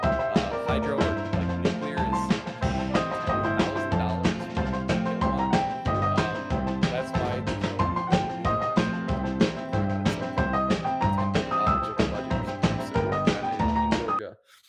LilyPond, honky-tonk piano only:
\new Staff \with { instrumentName = "Honky-tonk piano" } { \time 4/4 \key c \mixolydian \tempo 4 = 186 <c'' e'' g''>8 <c'' e'' g''>8 <c'' e'' g''>8 <c'' e'' g''>8 <c'' e'' bes''>8 <c'' e'' bes''>8 <c'' e'' a''>8 <c'' e'' bes''>8 | <c'' f'' a''>8 <c'' f'' a''>8 <c'' f'' a''>8 <c'' f'' c'''>8 <c'' f'' a''>8 <c'' f'' a''>8 <c'' f'' a''>8 <c'' f'' a''>8 | <c'' e'' g''>8 <c'' e'' a''>8 <c'' e'' g''>8 <c'' e'' a''>8 <c'' e'' g''>8 <c'' e'' a''>8 <c'' e'' g''>8 <c'' e'' a''>8 | <c'' f'' a''>8 <c'' f'' a''>8 <c'' f'' a''>8 <c'' f'' a''>8 <c'' f'' a''>8 <c'' f'' c'''>8 <c'' f'' g''>8 <c'' f'' c'''>8 |
<c'' e'' g''>8 <c'' e'' g''>8 <c'' e'' bes''>8 <c'' e'' g''>8 <c'' e'' g''>8 <c'' e'' g''>8 <c'' e'' bes''>8 <c'' e'' bes''>8 | <c'' e'' g''>8 <c'' e'' a''>8 <c'' e'' g''>8 <c'' e'' g''>8 <c'' e'' a''>8 <c'' e'' a''>8 <c'' e'' bes''>8 <c'' e'' bes''>8 | <c'' f'' a''>8 <c'' f'' g''>8 <c'' f'' g''>8 <c'' f'' a''>8 <c'' f'' c'''>8 <c'' f'' a''>8 <c'' f'' c'''>8 <c'' f'' a''>8 | <c'' e'' g''>8 <c'' e'' a''>8 <c'' e'' bes''>8 <c'' e'' g''>8 <c'' e'' g''>8 <c'' e'' g''>8 <c'' e'' bes''>8 <c'' e'' g''>8 |
<c'' e'' g''>8 <c'' e'' a''>8 <c'' e'' g''>8 <c'' e'' a''>8 <c'' e'' g''>8 <c'' e'' g''>8 <c'' e'' g''>8 <c'' e'' a''>8 | <c'' e'' g''>8 <c'' e'' a''>8 <c'' e'' a''>8 <c'' e'' g''>8 <c'' e'' bes''>8 <c'' e'' g''>8 <c'' e'' g''>8 <c'' e'' bes''>8 | <b' d'' g''>8 <b' d'' g''>8 <b' d'' g''>8 <b' d'' g''>8 <b' d'' a''>8 <b' d'' g''>8 <b' d'' f''>8 <b' d'' g''>8 | }